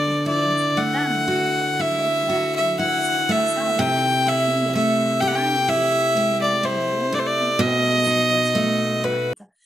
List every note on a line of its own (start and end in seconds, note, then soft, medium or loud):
0.00 3.78 D3 medium
0.00 0.29 F#4 soft
0.00 0.26 D5 medium
0.26 1.79 E4 soft
0.26 0.79 D5 medium
0.77 3.29 A3 soft
0.77 1.82 F#5 medium
1.28 2.28 F#4 soft
1.79 2.79 E4 soft
1.79 2.55 E5 medium
2.30 3.88 F#4 soft
2.56 2.79 E5 medium
2.79 4.26 E4 soft
2.79 3.33 F#5 medium
3.29 4.75 A3 soft
3.29 3.80 E5 medium
3.79 7.59 C3 medium
3.79 4.30 G5 medium
4.27 5.67 E4 soft
4.27 4.74 E5 medium
4.75 7.12 A3 soft
4.75 5.22 E5 medium
5.20 6.16 G4 medium
5.20 5.29 G5 medium
5.28 5.37 F#5 medium
5.35 5.70 G5 medium
5.68 6.62 E4 soft
5.68 6.39 E5 medium
6.17 7.70 G4 soft
6.42 6.67 D5 medium
6.63 7.69 E4 soft
6.63 7.16 C5 medium
7.12 8.09 A3 soft
7.12 7.21 D5 medium
7.19 7.28 C5 medium
7.27 7.62 D5 medium
7.59 9.33 B2 medium
7.59 9.05 D#5 medium
8.06 9.33 D#4 medium
8.55 9.33 A3 medium
9.04 9.33 F#4 medium
9.04 9.33 B4 medium